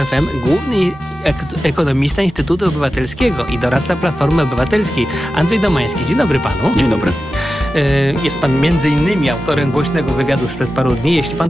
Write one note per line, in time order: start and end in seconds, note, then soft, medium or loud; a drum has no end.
0.00 0.48 C5 loud
0.17 0.40 D#2 medium
0.17 kick medium
0.17 closed hi-hat medium
0.45 0.68 D#2 medium
0.45 0.71 G4 medium
0.45 snare loud
0.45 closed hi-hat medium
0.72 0.95 D2 medium
0.72 0.98 G4 medium
0.72 closed hi-hat medium
0.99 1.23 D#2 loud
0.99 1.78 G4 medium
0.99 closed hi-hat medium
1.28 1.51 D#2 medium
1.28 kick medium
1.28 closed hi-hat medium
1.55 1.78 D#2 medium
1.55 snare medium
1.55 closed hi-hat medium
1.83 2.17 D#2 medium
1.83 closed hi-hat medium
2.11 kick medium
2.11 closed hi-hat medium
2.38 2.60 D#2 medium
2.38 kick medium
2.38 closed hi-hat medium
2.65 2.88 D#2 loud
2.65 snare loud
2.65 closed hi-hat medium
2.93 3.16 D2 medium
2.93 kick medium
2.93 open hi-hat medium
3.19 3.43 D#2 loud
3.19 3.47 D#3 medium
3.19 7.56 D#3 medium
3.19 3.48 G3 medium
3.19 5.38 A#3 medium
3.19 3.47 A#3 medium
3.19 3.45 D#4 medium
3.19 7.56 G4 medium
3.19 3.48 G4 medium
3.19 3.72 G4 medium
3.19 kick loud
3.19 closed hi-hat medium
3.47 3.71 D#2 medium
3.47 3.73 G3 soft
3.47 3.74 A#3 soft
3.47 3.75 D#4 soft
3.47 3.75 G#4 medium
3.47 kick medium
3.47 closed hi-hat medium
3.74 3.98 D#2 loud
3.74 4.02 D#3 medium
3.74 4.02 G3 medium
3.74 4.01 A#3 medium
3.74 4.00 D#4 medium
3.74 4.17 F4 medium
3.74 4.03 A#4 medium
3.74 snare loud
3.74 closed hi-hat medium
4.01 4.37 D#2 medium
4.01 4.29 G3 soft
4.01 4.29 A#3 soft
4.01 4.30 D#4 medium
4.01 4.30 G4 medium
4.01 closed hi-hat medium
4.16 4.29 G4 medium
4.29 4.57 D#3 medium
4.29 4.58 G3 medium
4.29 4.57 A#3 medium
4.29 4.55 D#4 medium
4.29 4.68 G4 medium
4.29 4.57 A#4 medium
4.29 kick medium
4.29 closed hi-hat loud
4.56 4.80 D#2 medium
4.56 4.84 G3 soft
4.56 4.85 A#3 soft
4.56 4.85 D#4 medium
4.56 5.10 A#4 medium
4.56 kick medium
4.56 closed hi-hat medium
4.71 4.85 A#4 medium
4.84 5.08 D#2 medium
4.84 5.12 D#3 medium
4.84 5.12 G3 medium
4.84 5.11 A#3 medium
4.84 5.10 D#4 medium
4.84 5.38 C5 loud
4.84 snare loud
4.84 closed hi-hat medium
5.11 5.36 D2 medium
5.11 5.38 G3 soft
5.11 5.39 A#3 soft
5.11 5.39 D#4 soft
5.11 5.39 G4 medium
5.11 closed hi-hat medium
5.38 5.63 D#2 loud
5.38 5.67 D#3 medium
5.38 5.67 G3 medium
5.38 5.66 A#3 medium
5.38 7.59 C4 medium
5.38 5.65 D#4 medium
5.38 5.67 G4 loud
5.38 5.96 C5 loud
5.38 closed hi-hat medium
5.66 5.91 D#2 medium
5.66 5.93 G3 soft
5.66 5.94 A#3 soft
5.66 5.95 D#4 medium
5.66 5.95 G#4 medium
5.66 kick medium
5.66 closed hi-hat medium
5.94 6.18 D#2 medium
5.94 6.22 D#3 medium
5.94 6.23 G3 medium
5.94 6.22 A#3 medium
5.94 6.21 D#4 medium
5.94 7.06 A#4 loud
5.94 6.22 A#4 medium
5.94 snare medium
5.94 closed hi-hat medium
6.22 6.57 D#2 medium
6.22 6.49 G3 soft
6.22 6.50 A#3 soft
6.22 6.50 D#4 medium
6.22 6.50 G4 medium
6.22 closed hi-hat medium
6.50 6.78 D#3 medium
6.50 6.78 G3 medium
6.50 6.77 A#3 medium
6.50 6.75 D#4 medium
6.50 6.77 A#4 medium
6.50 kick medium
6.50 closed hi-hat medium
6.77 7.00 D#2 medium
6.77 7.04 G3 soft
6.77 7.04 A#3 medium
6.77 7.05 D#4 medium
6.77 7.05 G#4 medium
6.77 kick medium
6.77 closed hi-hat medium
7.04 7.28 D#2 medium
7.04 7.33 D#3 medium
7.04 7.33 G3 medium
7.04 7.31 A#3 medium
7.04 7.30 D#4 medium
7.04 7.33 A#4 medium
7.04 7.32 C5 medium
7.04 snare loud
7.04 closed hi-hat medium
7.31 7.56 G#1 medium
7.31 7.59 G3 soft
7.31 7.59 A#3 medium
7.31 7.60 D#4 medium
7.31 7.59 G4 medium
7.31 7.84 D5 loud
7.31 kick medium
7.31 closed hi-hat medium
7.59 7.83 A#1 loud
7.59 7.87 A#2 medium
7.59 7.88 D3 medium
7.59 7.88 F3 medium
7.59 11.46 F3 medium
7.59 7.87 A#3 medium
7.59 11.46 A#3 medium
7.59 7.85 D4 medium
7.59 11.46 D4 medium
7.59 7.89 G4 medium
7.59 kick loud
7.59 closed hi-hat loud
7.87 8.11 A#1 loud
7.87 8.14 F3 soft
7.87 8.14 A#3 soft
7.87 8.15 D4 soft
7.87 8.15 G#4 medium
7.87 kick medium
7.87 closed hi-hat medium
8.14 8.38 A#1 medium
8.14 8.42 A#2 medium
8.14 8.43 D3 medium
8.14 8.43 F3 medium
8.14 8.42 A#3 medium
8.14 8.41 D4 medium
8.14 8.42 A#4 medium
8.14 8.45 C5 loud
8.14 snare loud
8.14 closed hi-hat medium
8.42 8.77 A#1 medium
8.42 8.69 F3 soft
8.42 8.70 A#3 soft
8.42 8.70 D4 medium
8.42 8.70 G4 medium
8.42 8.70 A#4 loud
8.42 closed hi-hat medium
8.69 8.97 D3 medium
8.69 8.98 F3 medium
8.69 8.97 A#3 medium
8.69 8.96 D4 medium
8.69 9.27 A#4 loud
8.69 8.97 A#4 medium
8.69 kick medium
8.69 closed hi-hat loud
8.97 9.20 A#1 medium
8.97 9.24 F3 soft
8.97 9.25 A#3 soft
8.97 9.25 D4 medium
8.97 9.50 A#4 medium
8.97 kick medium
8.97 closed hi-hat medium
9.24 9.48 A#1 loud
9.24 9.52 A#2 medium
9.24 9.52 D3 medium
9.24 9.53 F3 medium
9.24 9.52 A#3 medium
9.24 9.51 D4 medium
9.24 9.79 F4 medium
9.24 snare loud
9.24 closed hi-hat medium
9.52 9.75 G#1 medium
9.52 9.79 F3 soft
9.52 9.79 A#3 medium
9.52 9.80 D4 medium
9.52 9.79 G4 medium
9.52 closed hi-hat medium
9.79 10.03 A#1 loud
9.79 10.07 A#2 medium
9.79 10.07 D3 medium
9.79 10.08 F3 medium
9.79 10.07 A#3 medium
9.79 10.06 D4 medium
9.79 10.58 F4 medium
9.79 10.08 G4 loud
9.79 closed hi-hat medium
10.07 10.31 A#1 medium
10.07 10.34 F3 soft
10.07 10.35 D4 soft
10.07 10.35 G#4 medium
10.07 kick medium
10.07 closed hi-hat medium
10.34 10.57 A#1 medium
10.34 10.62 A#2 medium
10.34 10.62 D3 medium
10.34 10.63 F3 medium
10.34 10.62 A#3 medium
10.34 10.61 D4 medium
10.34 10.62 A#4 medium
10.34 snare medium
10.34 closed hi-hat medium
10.62 10.97 A#1 medium
10.62 10.89 F3 medium
10.62 10.89 A#3 medium
10.62 10.89 D4 medium
10.62 10.89 G4 medium
10.62 closed hi-hat medium
10.89 11.17 D3 medium
10.89 11.17 F3 medium
10.89 11.16 A#3 medium
10.89 11.15 D4 medium
10.89 11.17 A#4 medium
10.89 kick medium
10.89 snare medium
11.16 11.40 A#1 medium
11.16 11.44 F3 soft
11.16 11.44 A#3 medium
11.16 11.44 D4 medium
11.16 11.44 G#4 medium
11.16 snare medium
11.31 snare medium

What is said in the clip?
FM główny ek ekonomista Instytutu Obywatelskiego i doradca Platformy Obywatelskiej Andrzej Domański. Dzień dobry panu. Dzień dobry. Y, jest pan między innymi autorem głośnego wywiadu sprzed paru dni. Jeśli pan